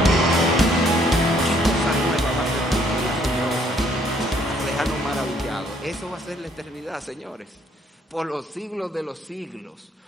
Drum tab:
CC |x---------------|----------------|----------------|----------------|
HH |--x-x-x-x-x-x-x-|x-x-x-x-x-x-x-x-|x-x-x-x-x-x-x-x-|x-x-x-x---------|
SD |----o-------o---|----o-------o--o|----o-------o-o-|----o---o---o-o-|
T1 |----------------|----------------|----------------|---------o------|
T2 |----------------|----------------|----------------|-----------o----|
FT |----------------|----------------|----------------|---------------o|
BD |o---o---o---o---|o---o---o---o---|o---o---o---o---|o---o---o---o---|